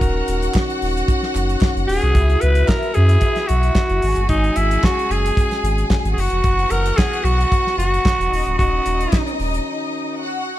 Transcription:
Already playing: D#3 C#4 F#4 A#4 F#5
0.01 D#1, kick, closed hi-hat
0.28 D#1, closed hi-hat
0.42 closed hi-hat
0.54 kick, snare, clap
0.70 closed hi-hat
0.82 D#1, open hi-hat
0.97 closed hi-hat
1.08 kick, closed hi-hat
1.23 snare
1.35 F#1, clap, closed hi-hat
1.49 closed hi-hat
1.61 kick, snare, clap
1.76 F#1, closed hi-hat
1.87 D#1 G#4, open hi-hat
2.01 C2, closed hi-hat
2.14 C#2 E3 B3 E4 E5, kick, closed hi-hat
2.30 closed hi-hat
2.41 C#2 B4, closed hi-hat
2.55 closed hi-hat
2.68 A#4, kick, snare, clap
2.83 closed hi-hat
2.94 F#2 G#4, closed hi-hat
3.09 closed hi-hat
3.21 kick, closed hi-hat
3.36 snare, closed hi-hat
3.47 B1 F#4, closed hi-hat
3.63 closed hi-hat
3.75 kick, snare, clap
3.89 F#1, closed hi-hat
4.01 G#1 C#3 G#3 G#4 G#5, open hi-hat
4.15 G1, closed hi-hat
4.29 G#1 D#4, kick, closed hi-hat
4.44 closed hi-hat
4.56 G#1 E4, closed hi-hat
4.71 closed hi-hat
4.84 F#4, kick, snare, clap
4.99 closed hi-hat
5.10 F#1 G#4, closed hi-hat
5.26 closed hi-hat
5.37 kick, closed hi-hat
5.51 snare, closed hi-hat
5.63 G#1, closed hi-hat
5.78 closed hi-hat
5.90 kick, snare, clap
6.05 G#1, closed hi-hat
6.13 E3 B3 F#4 G#4 F#5
6.17 F#1 F#4, open hi-hat
6.30 F1, closed hi-hat
6.44 F#1, kick, closed hi-hat
6.59 closed hi-hat
6.70 F#1 A#4, closed hi-hat
6.86 closed hi-hat
6.97 G#4, kick, snare, clap
7.13 closed hi-hat
7.24 B1 F#4, closed hi-hat
7.41 closed hi-hat
7.52 kick, closed hi-hat
7.67 snare
7.78 F#1 F#4, closed hi-hat
7.94 closed hi-hat
8.05 kick, snare, clap
8.19 E1, closed hi-hat
8.32 D#1 D#3 C#4 D#4 D#5, open hi-hat
8.46 D1, closed hi-hat
8.58 D#1 F#4, kick, closed hi-hat
8.86 D#1, closed hi-hat
9.01 closed hi-hat
9.13 kick, snare, clap
9.27 closed hi-hat
9.40 D#1, open hi-hat
9.54 closed hi-hat
10.19 F#4 F#5

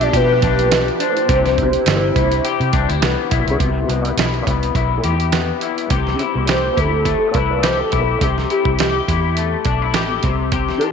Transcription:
Already playing: B2 F3 B3 D4 G4
0.01 D5, closed hi-hat
0.13 B2 G4 B4, kick, closed hi-hat
0.42 B1 D4 B4, kick, closed hi-hat
0.59 closed hi-hat
0.72 snare, closed hi-hat
0.88 closed hi-hat
1.00 D4 C5, closed hi-hat
1.17 closed hi-hat
1.28 C2 C3 E4 G4, kick, closed hi-hat
1.46 snare, closed hi-hat
1.58 kick, closed hi-hat
1.73 closed hi-hat
1.86 G1 G4, snare, closed hi-hat
2.16 C2 E4, kick, closed hi-hat
2.32 closed hi-hat
2.45 G4, closed hi-hat
2.60 C3, closed hi-hat
2.73 C2 D4, kick, closed hi-hat
2.89 D2 E4, closed hi-hat
3.02 C2 B3, snare, closed hi-hat
3.31 B1 E4, kick, closed hi-hat
3.47 C2, closed hi-hat
3.59 C2 C3, kick, closed hi-hat
3.88 C2 B3, closed hi-hat
4.05 closed hi-hat
4.17 B1 E4, snare, closed hi-hat
4.34 closed hi-hat
4.47 C2 B3, kick, closed hi-hat
4.63 closed hi-hat
4.75 B1 E4, kick, closed hi-hat
5.04 E2 G4, closed hi-hat
5.20 closed hi-hat
5.32 B3, snare, closed hi-hat
5.61 E4, closed hi-hat
5.78 closed hi-hat
5.90 C2 C3 G4, kick, closed hi-hat
6.07 snare
6.19 E4, closed hi-hat
6.35 C2
6.47 G4 C5, snare, closed hi-hat
6.77 D2 E4 A4, kick, closed hi-hat
7.05 A3, kick, closed hi-hat
7.34 C2 E4 B4, kick, closed hi-hat
7.63 G4 C5, snare, closed hi-hat
7.80 A4
7.92 B1 E4, kick, closed hi-hat
8.21 C2 C3 G4, kick, closed hi-hat
8.38 snare
8.50 E4 G4, closed hi-hat
8.65 C2, kick
8.79 G4, snare, closed hi-hat
9.08 E2 E4, kick, closed hi-hat
9.37 A3, closed hi-hat
9.65 B1 D4, kick, closed hi-hat
9.82 E4
9.94 A1 G4, snare, closed hi-hat
10.23 C2 C3, kick, closed hi-hat
10.52 C3 G4, kick, closed hi-hat
10.69 snare
10.81 D4, closed hi-hat

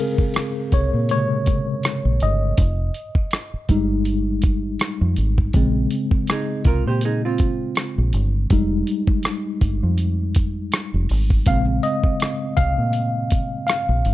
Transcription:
Already playing: C#3 G#3 C4 G#4
0.00 A#4
0.18 kick
0.34 cross-stick, closed hi-hat
0.72 C2 C#5, kick, closed hi-hat
0.94 A#2
1.09 C3 C#3 G#3 C#5, closed hi-hat
1.46 kick, closed hi-hat
1.83 cross-stick, closed hi-hat
2.05 A#1
2.20 G1 D#5, closed hi-hat
2.58 F1, kick, closed hi-hat
2.94 closed hi-hat
3.15 kick
3.31 cross-stick, closed hi-hat
3.54 muted fingered electric bass stroke
3.69 G1 G3 G#3 D#4, kick, closed hi-hat
4.05 closed hi-hat
4.42 kick, closed hi-hat
4.79 cross-stick, closed hi-hat
5.01 F2
5.16 G#1, closed hi-hat
5.38 kick
5.53 A#1 C#3 G#3 C4, kick, closed hi-hat
5.91 closed hi-hat
6.11 kick
6.27 D#4 G#4, cross-stick, closed hi-hat
6.65 C2 F4 A#4, kick, closed hi-hat
6.87 A#2 G4 C5
7.01 D#4, closed hi-hat
7.05 G#4
7.25 C4 F4
7.38 kick, closed hi-hat
7.75 cross-stick, closed hi-hat
7.98 A#1
8.13 G1, closed hi-hat
8.50 F1 G3 G#3 D#4, kick, closed hi-hat
8.87 closed hi-hat
9.07 kick
9.23 cross-stick, closed hi-hat
9.61 G1, kick, closed hi-hat
9.83 F2
9.98 closed hi-hat
10.35 kick, closed hi-hat
10.72 cross-stick, closed hi-hat
10.94 F1
11.09 G#1, open hi-hat
11.30 kick
11.46 A#1 C#3 G#3 C4 F5, kick, closed hi-hat
11.83 D#5, closed hi-hat
12.04 kick
12.20 cross-stick, closed hi-hat
12.57 C2 F5, kick, closed hi-hat
12.78 A#2
12.93 closed hi-hat
13.30 kick, closed hi-hat
13.67 F5, cross-stick, closed hi-hat
13.89 A#1
14.05 G1, closed hi-hat

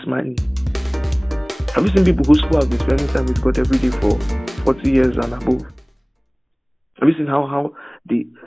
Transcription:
0.38 C2, kick, closed hi-hat
0.57 closed hi-hat
0.67 kick
0.75 snare, closed hi-hat
0.85 snare
0.94 D#4 G4 A#4 D5, closed hi-hat
1.04 C2, snare
1.12 kick, closed hi-hat
1.31 G1 D#4 G4 A#4 D5, closed hi-hat
1.50 snare, closed hi-hat
1.60 kick
1.68 snare, closed hi-hat
1.78 snare
1.87 C2, closed hi-hat
1.97 snare, closed hi-hat
2.06 kick, closed hi-hat
2.24 closed hi-hat
2.34 kick, closed hi-hat
2.43 D#4 G4 A#4 D5
2.53 C2, closed hi-hat
2.61 closed hi-hat
2.72 snare
2.80 C2 D#4 G4 A#4 D5, closed hi-hat
2.90 kick
2.98 snare, closed hi-hat
3.09 snare
3.17 closed hi-hat
3.27 closed hi-hat
3.36 G1 F3 G3 A#3 D4, kick, closed hi-hat, shaker
3.55 closed hi-hat, shaker
3.65 kick, closed hi-hat
3.73 snare, closed hi-hat, shaker
3.83 snare
3.92 A#3 D4 F4 A4, closed hi-hat, shaker
4.02 G1, snare
4.10 kick, closed hi-hat, shaker
4.20 snare, closed hi-hat
4.29 D2 A#3 D4 F4 A4, closed hi-hat, shaker
4.47 snare, closed hi-hat, shaker
4.58 kick
4.67 closed hi-hat, shaker
4.85 G1, kick, closed hi-hat, shaker
4.95 snare, closed hi-hat
5.04 kick, closed hi-hat, shaker
5.14 kick
5.22 snare, closed hi-hat, shaker
5.40 A#3 D4 F4 A4, closed hi-hat, shaker
5.51 G1, closed hi-hat
5.59 C2, closed hi-hat, shaker
5.70 kick, closed hi-hat
5.78 D1, snare, closed hi-hat, shaker
5.88 snare, closed hi-hat
5.96 snare, shaker
6.15 A#1 A#3 D4 F4 A4, closed hi-hat, shaker
6.26 closed hi-hat

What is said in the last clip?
smiling. Have you seen people who have been spending time with God every day for 40 years and above? Have you seen how, how they,